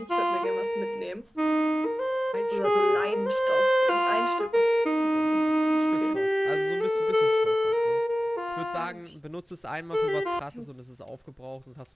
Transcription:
0.11 F4
0.44 A#4
1.37 D#4
1.85 A#4
1.99 C5
2.34 A#4
2.64 G#4
3.12 A#4
3.26 C5
3.89 F4
4.40 G#4
4.53 A#4
4.86 D#4
6.15 G4
6.80 A4
7.12 A4
7.46 A4
7.73 A#4
8.09 A#4
8.37 F4
9.93 A4
10.08 G4
10.25 F4

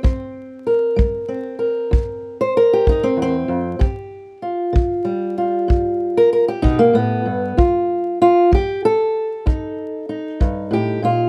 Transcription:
Already playing: G4
0.03 E2 C4, kick
0.67 A#4
0.96 G3, kick
1.28 C4
1.59 A#4
1.91 E2, kick
2.41 C5
2.57 A#4
2.73 G4
2.87 D#4, kick
3.03 C4
3.17 E2
3.22 C4
3.48 F2
3.79 G2 G4, kick
4.42 F4
4.73 D3, kick
5.05 G3
5.38 F4
5.68 G2, kick
6.17 A#4
6.33 A#4
6.48 G4
6.62 B2 D#4, kick
6.79 A#3
6.93 A2 B3
7.25 G2
7.57 F2 F4, kick
8.22 F4
8.51 F3 G4, kick
8.85 A4
9.46 F2 D#4, kick
10.09 D#4
10.40 G2, kick
10.71 A2 G4
11.02 A#2 F4

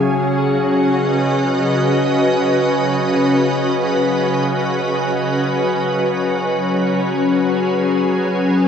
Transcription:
Already playing: C#3 F#3 C#4 G#4 G#5
0.08 F#4
0.66 D#5
0.83 B4
5.95 F#3
6.56 C#4
7.18 G#4
8.35 A4

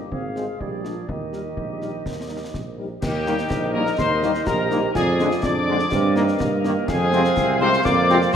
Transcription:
0.12 G#1 C4 G#4 F5, concert bass drum
0.35 G#3 C4 F4 C5, snare
0.59 A#1 G3 G#4 D5, concert bass drum
0.84 F3 G#3 D4 F4 A#4, snare
1.08 D#2 D#3 G4 D#5, concert bass drum
1.33 G3 D#4 G4 A#4, snare
1.56 A#1, concert bass drum
1.81 G3 D#4 G4 A#4, snare
2.05 D#2, concert bass drum, snare
2.29 G3 D#4 G4 A#4
2.53 A#1, concert bass drum, snare
2.78 G3 D#4 G4 A#4
3.01 D#2 D#4 G4 A#4 D#5 G5, concert bass drum, snare, crash
3.25 D#3 G3 A#3 D#4, snare
3.38 snare
3.50 A#1, concert bass drum, snare
3.73 D#3 G3 A#3 D#4 A#4 A#5
3.87 snare
3.98 D#2 C5 C6, concert bass drum, snare
4.22 D#3 G3 A#3 D#4, snare
4.35 snare
4.46 A#1 G4 A#4 A#5, concert bass drum, snare
4.71 D#3 G3 A#3 D#4, snare
4.94 F2 F4 G#4 D5 G#5, concert bass drum, snare, crash
5.19 D3 F3 G#3 D4, snare
5.31 snare
5.42 F2 D4 D5 D6, concert bass drum, snare
5.68 D3 F3 G#3 D4
5.79 snare
5.92 G2 C4 A#4 D#5, concert bass drum, snare
6.16 D#3 A#3 D#4, snare
6.28 snare
6.40 G2 A#3, concert bass drum, snare
6.64 D#3 A#3 D#4, snare
6.88 F2 C4 G#4 C5 F5 G#5, concert bass drum, snare, crash
7.12 C3 G#3 C4 F4, snare
7.24 snare
7.36 C2, concert bass drum, snare
7.60 C3 G#3 C4 F4 C5 C6
7.73 snare
7.84 F2 A#3 D5 D6, concert bass drum, snare
8.10 C3 G#3 C4 F4, snare
8.22 snare

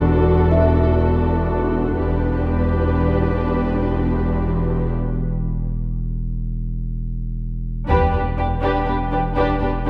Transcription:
Already playing: E1 E2 D4 F#4 A4 F#5
0.51 E4 E5
1.99 E1 E2 D4 G4 B4
7.88 E1 E2 D4 G4 B4, taiko
8.13 E2 D4 G4 B4
8.38 E2 D4 G4 B4
8.62 E2 D4 G4 B4
8.86 E2 D4 G4 B4 G5
9.12 E2 D4 G4 B4
9.36 E2 D4 G4 B4, taiko
9.61 E2 D4 G4 B4
9.85 E2 D4 G4

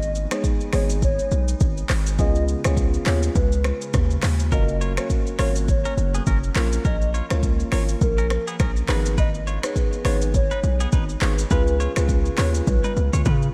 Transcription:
Already playing: G#1 G#3 B3 D#4 D#5
0.02 shaker
0.15 shaker
0.31 G#3 B3 D#4 G#4 C#5, finger snap, cross-stick, shaker
0.44 kick, shaker
0.61 shaker
0.73 G#1 G#3 B3 D#4 G#4 C#5, finger snap, cross-stick, open hi-hat, shaker
0.90 shaker
1.02 C#5, kick, shaker
1.19 shaker
1.31 B1, shaker
1.48 shaker
1.60 G#1, kick, shaker
1.77 shaker
1.89 G#1, finger snap, cross-stick, clap, open hi-hat, shaker
2.06 shaker
2.19 C#2 C#3 G#3 B3 C#4 F4 G#4 D#5, kick, shaker
2.35 shaker
2.48 shaker
2.64 C#2 B3 C#4 F4 G#4 C#5, finger snap, cross-stick, shaker
2.77 kick, shaker
2.94 shaker
3.06 D#2 B3 C#4 F4 G#4 C#5, finger snap, cross-stick, clap, open hi-hat, shaker
3.23 shaker
3.35 C#2 B4, kick, shaker
3.52 shaker
3.64 finger snap, cross-stick, shaker
3.82 shaker
3.94 D#2, finger snap, kick, cross-stick, shaker
4.10 shaker
4.22 D#2, finger snap, cross-stick, clap, open hi-hat, shaker
4.40 shaker
4.52 F#1 F#3 A#3 C#4 F#4 A#4 D#5, kick, shaker
4.68 shaker
4.81 F4 C#5, shaker
4.97 A#3 C#4 F#4 A#4 C#5, finger snap, cross-stick, shaker
5.10 kick, shaker
5.27 shaker
5.39 G#1 A#3 C#4 F4 F#4 A#4 C#5, finger snap, cross-stick, open hi-hat, shaker
5.56 shaker
5.68 C#5, kick, shaker
5.85 C#4 A#4, shaker
5.97 F#1, shaker
6.15 B3 G#4, shaker
6.27 F#1 C#4 A#4, kick, shaker
6.44 shaker
6.55 A#1 F3 A#3 C#4 F4 A#4 C#5, finger snap, cross-stick, clap, open hi-hat, shaker
6.73 shaker
6.85 A#1 C#4 A#4 D#5, kick, shaker
7.01 shaker
7.14 F4 C#5, shaker
7.30 C#2 A#3 C#4 F4 A#4 C#5, finger snap, cross-stick, shaker
7.43 kick, shaker
7.60 shaker
7.72 G#1 A#3 C#4 F4 A#4 C#5, finger snap, cross-stick, open hi-hat, shaker
7.89 shaker
8.01 A#1 A#4, kick, shaker
8.18 C#4 A#4, shaker
8.30 finger snap, cross-stick, shaker
8.47 B3 G#4, shaker
8.60 A#1 C#4 A#4, finger snap, kick, cross-stick, shaker
8.76 shaker
8.88 G#1 G#3 B3 D#4 G#4 B4, finger snap, cross-stick, clap, open hi-hat, shaker
9.06 shaker
9.18 D#4 B4 D#5, kick, shaker
9.34 shaker
9.47 F4 C#5, shaker
9.63 B3 D#4 G#4 B4 C#5, finger snap, cross-stick, shaker
9.76 kick, shaker
9.93 shaker
10.05 G#1 B3 D#4 F4 G#4 B4 C#5, finger snap, cross-stick, open hi-hat, shaker
10.22 shaker
10.34 C#5, kick, shaker
10.51 D#4 B4, shaker
10.63 B1, shaker
10.80 B3 G#4, shaker
10.92 G#1 D#4 B4, kick, shaker
11.09 shaker
11.21 G#1 B3 D#4 F4 G#4 B4 C#5, finger snap, cross-stick, clap, open hi-hat, shaker
11.38 shaker
11.51 C#2 C#3 C#4 F4 G#4 B4, kick, shaker
11.67 shaker
11.80 F4 C#5, shaker
11.96 C#2 C#4 F4 G#4 B4, finger snap, cross-stick, shaker
12.09 kick, shaker
12.26 shaker
12.38 D#2 C#4 F4 G#4 B4 C#5, finger snap, cross-stick, clap, open hi-hat, shaker
12.55 shaker
12.67 B1 B4, kick, high tom, shaker
12.84 D#4 B4, high tom, shaker
12.97 C#2, shaker
13.13 C#2 F4 C#5, mid tom, shaker
13.25 C#3 F4 B4, kick, mid tom, shaker
13.42 shaker

